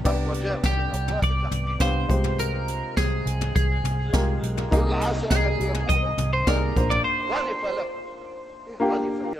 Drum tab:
CC |x---------------|----------------|----------------|----------------|
HH |--x-x-x-x-x-x-x-|x-x-x-x-x-x-x-x-|x-x-x-x-x-x-x-x-|----------------|
SD |----o-------o---|----o-------o---|----o-------o---|----------------|
FT |-------o--o----o|-------o--o----o|-------o--o----o|----------------|
BD |o---o---o---o-o-|----o---o---o---|o---o---o---o-o-|----------------|